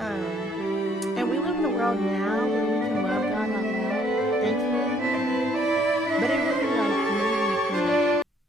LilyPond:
<<
  \new Staff \with { instrumentName = "Violin" } { \time 3/4 \key a \dorian \tempo 4 = 109 e''4 b''4 a''4 | g''4 fis''2 | e''4 fis''4 gis''4 | a''4 b''4 c'''4 |
\key a \phrygian cis'''2 a''4 | }
  \new Staff \with { instrumentName = "Cello" } { \time 3/4 \key a \dorian a'4 g'8 fis'16 g'16 e'8 fis'16 gis'16 | a'8 fis'16 g'16 a'4 b'16 d''16 c''16 d''16 | e''4 d''16 b'16 c''16 d''16 b'8 cis''16 d''16 | e''16 c''16 b'16 c''16 d''4 e''8. c''16 |
\key a \phrygian a'2 c''16 d''8. | }
  \new Staff \with { instrumentName = "Violin" } { \time 3/4 \key a \dorian e'2 dis'4 | d'2. | c'2 d'4 | e'2. |
\key a \phrygian e'8 g'4. f'4 | }
  \new Staff \with { instrumentName = "Viola" } { \time 3/4 \key a \dorian e4 g4 fis4 | g4 a4 b4 | a4 a'4 b4 | c'4 e'4 d'4 |
\key a \phrygian cis'4 cis''4 d'4 | }
>>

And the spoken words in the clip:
Um, and we live in a world now where we can love God out loud, thankfully. But it really like made me think,